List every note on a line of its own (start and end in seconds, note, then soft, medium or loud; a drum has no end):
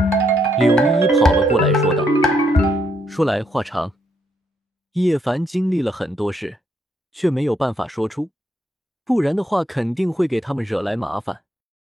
0.00 0.29 G3 medium
0.12 0.27 E5 medium
0.12 calabash click soft
0.20 0.35 F#5 medium
0.29 0.44 E5 medium
0.37 0.52 F#5 medium
0.44 0.60 G5 medium
0.44 calabash click soft
0.53 0.68 E5 medium
0.61 0.94 D4 medium
0.61 0.76 D5 medium
0.69 0.84 C5 medium
0.77 0.92 D5 medium
0.77 calabash click soft
0.85 1.01 E5 medium
0.94 1.09 D5 medium
1.02 1.17 C5 medium
1.09 1.26 D4 medium
1.09 1.25 B4 medium
1.18 1.32 C5 medium
1.26 1.41 D5 medium
1.26 calabash thump medium
1.26 calabash click medium
1.34 1.49 C5 medium
1.42 1.57 B4 medium
1.42 calabash click soft
1.50 1.65 A4 medium
1.59 1.91 D3 medium
1.59 1.73 G4 medium
1.66 1.82 A4 medium
1.74 1.90 G4 medium
1.74 calabash click medium
1.83 1.98 A4 medium
1.91 2.07 G4 medium
1.91 calabash click soft
1.99 2.14 F#4 medium
2.07 2.30 D4 medium
2.07 2.22 E4 medium
2.15 2.31 F#4 medium
2.23 2.38 E4 medium
2.23 calabash click medium
2.32 2.47 D4 medium
2.39 2.55 E4 medium
2.39 calabash click soft
2.48 2.63 D4 medium
2.55 6.66 G3 medium
2.55 calabash thump medium
2.59 6.68 G4 medium
2.63 6.70 G5 medium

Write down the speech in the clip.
柳依依跑了过来，说道：“说来话长，叶凡经历了很多事。”却没有办法说出，不然的话肯定会给他们惹来麻烦。